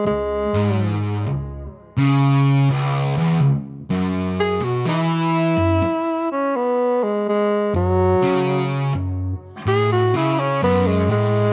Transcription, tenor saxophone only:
X:1
M:4/4
L:1/16
Q:1/4=62
K:F#dor
V:1 name="Tenor saxophone"
G,4 z12 | z2 G F E6 C B,2 G, G,2 | F,4 z4 G F E C B, G, G,2 |]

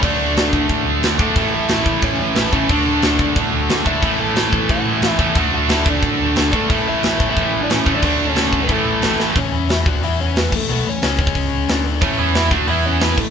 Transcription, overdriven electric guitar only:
X:1
M:4/4
L:1/16
Q:1/4=180
K:A
V:1 name="Overdriven electric guitar"
[Dd]8 z6 [A,A]2- | [A,A]2 [Ee]2 [Ee]4 [Cc]2 [Cc]2 [B,B]2 [Cc]2 | [Dd]8 z6 [Ee]2- | [Ee]2 [Aa]2 [Aa]4 [Ff]6 [Ee]2 |
[Ff]2 [Ff]2 [Ee]2 [Dd]8 [A,A]2- | [A,A]2 [Ee]2 [Ee]3 [Ee]4 [Dd] [Cc]3 [Dd] | [Dd]3 [Cc]4 [B,B] [A,A]6 z2 | [K:Emix] [Cc]4 [Ee]2 [Ff]2 [Ee]2 [Cc]2 [B,B]2 [A,A]2 |
[A,A]2 [Cc]4 [Cc]8 z2 | [Cc]4 [Ee]2 [Ff]2 [Ee]2 [Cc]2 [B,B]2 [A,A]2 |]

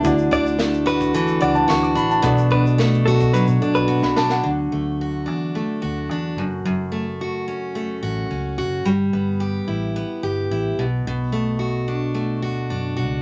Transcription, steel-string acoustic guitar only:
X:1
M:4/4
L:1/8
Q:1/4=109
K:D
V:1 name="Steel-string acoustic guitar"
D, D A, F E, D F D | B,, D A, F F, D F D | D, A, F D A, F D F,, | F,, A, F C A, F C F |
G, B, G E B, G E B,, | B,, A, F D A, F D F |]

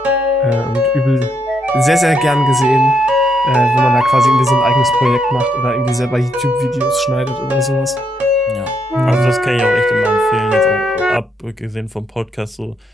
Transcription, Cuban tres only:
X:1
M:4/4
L:1/8
Q:1/4=129
K:Amix
V:1 name="Cuban tres"
C2 A c2 A2 d- | d F2 A2 c2 A | D2 A d2 B2 d- | d F2 B2 d2 A |
C2 A c2 A2 d | z F2 A2 c2 A |]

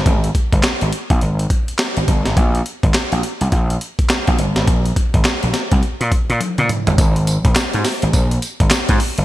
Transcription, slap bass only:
X:1
M:4/4
L:1/16
Q:"Swing 16ths" 1/4=104
K:Ablyd
V:1 name="Slap bass" clef=bass
A,,,2 z G,,, z A,,, z B,,, A,,,2 z3 A,,, G,,, A,,, | B,,,2 z A,,, z B,,, z C,, B,,,2 z3 B,,, G,,, A,,, | B,,,2 z A,,, z B,,, z C,, z B,, z B,, z B,, z G,,, | A,,,3 B,,, z A,, z A,,, B,,,2 z A,,, z A,, z G,,, |]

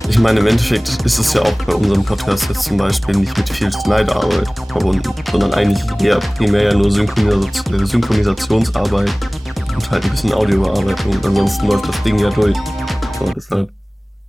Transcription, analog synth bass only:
X:1
M:4/4
L:1/16
Q:"Swing 16ths" 1/4=126
K:Cm
V:1 name="Analog synth bass" clef=bass
C,,3 C,,3 C,,3 C,,3 z C,,3 | C,,3 C,,3 C,,3 C,,3 z C,,3 | C,,3 C,,3 C,,3 C,,3 z C,,3 | C,,3 C,,3 C,,3 C,,3 z C,,3 |
C,,3 C,,3 C,,3 C,,3 z C,,3 | C,,3 C,,3 C,,3 C,,3 z C,,3 | C,,3 C,,3 C,,3 C,,3 z C,,3 |]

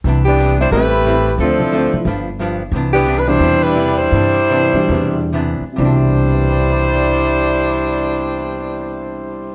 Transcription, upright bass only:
X:1
M:4/4
L:1/8
Q:"Swing" 1/4=162
K:C
V:1 name="Upright bass" clef=bass
C,,4 A,,,4 | D,,3 z G,,,4 | C,,4 E,,4 | G,,3 G,, E,,3 z |
C,,8- | C,,8 |]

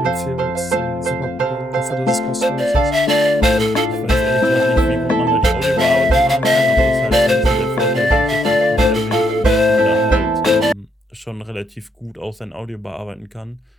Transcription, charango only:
X:1
M:2/4
L:1/16
Q:1/4=90
K:Flyd
V:1 name="Charango"
[Acf]2 [Acf] [cf] [Acf]2 [Acf] [cf] | [Acf]2 [Acf] [cf] [Acf]2 [Acf] [cf] | [Adf]2 [Adf] [df] [Adf]2 [Adf] [df] | [EAcea]2 [EAea] [EAa] [EAcea]2 [EAea] [EAa] |
[Acf]2 [Acf] [cf] [Acf]2 [Acf] [cf] | [Ac]2 [Acf] [cf] [Acf]2 [Acf] [cf] | [Adf]2 [Adf] [df] [Adf]2 [Adf] [df] | [EAcea]2 [EAea] [EAa] [EAcea]2 [EAea] [EAa] |]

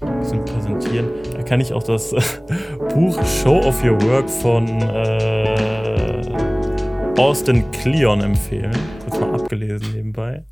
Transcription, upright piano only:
X:1
M:4/4
L:1/16
Q:"Swing 16ths" 1/4=76
K:F#m
V:1 name="Upright piano"
[D,A,B,C]2 z [C,D,A,B,F]6 z4 z [D,A,B,E]2 | [E,A,CF]2 z [E,G,A,CF]6 z6 z | [E,A,CF]2 z [E,A,CF]6 z4 z [E,A,CF]2 |]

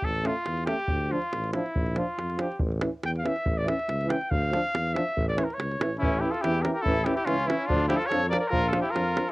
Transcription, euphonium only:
X:1
M:2/4
L:1/8
Q:1/4=142
K:none
V:1 name="Euphonium" clef=bass
z A, z A, | z F, z F, | z F, z F, | z E, z E, |
z E, z E, | z F, z F, | z E, z E, | E, E, E, E, |
E, E, E, E, | F, F, F, F, | F, F, F, F, |]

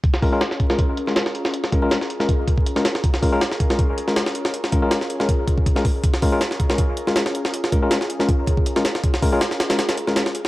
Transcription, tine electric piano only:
X:1
M:4/4
L:1/16
Q:"Swing 16ths" 1/4=160
K:Bbm
V:1 name="Tine electric piano"
z2 [A,DFB] [A,DFB] z3 [A,DFB] z3 [A,DFB]2 z3 | z2 [A,DFB] [A,DFB]2 z2 [A,DFB] z4 z [A,DFB] z2 | z2 [A,DFB] [A,DFB] z3 [A,DFB] z3 [A,DFB]2 z3 | z2 [A,DFB] [A,DFB]2 z2 [A,DFB] z4 z [A,DFB] z2 |
z2 [A,DFB] [A,DFB] z3 [A,DFB] z3 [A,DFB]2 z3 | z2 [A,DFB] [A,DFB]2 z2 [A,DFB] z4 z [A,DFB] z2 | z2 [A,DFB] [A,DFB] z3 [A,DFB] z3 [A,DFB]2 z3 |]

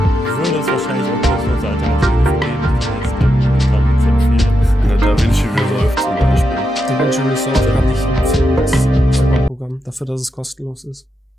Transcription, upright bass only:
X:1
M:4/4
L:1/16
Q:"Swing 16ths" 1/4=76
K:Cdor
V:1 name="Upright bass" clef=bass
z6 D,,4 B,,, D,,3 G,,,2 | C,,6 G,,,4 G,,, z4 C,, | z6 G,,,4 E,, G,,, C,,4 |]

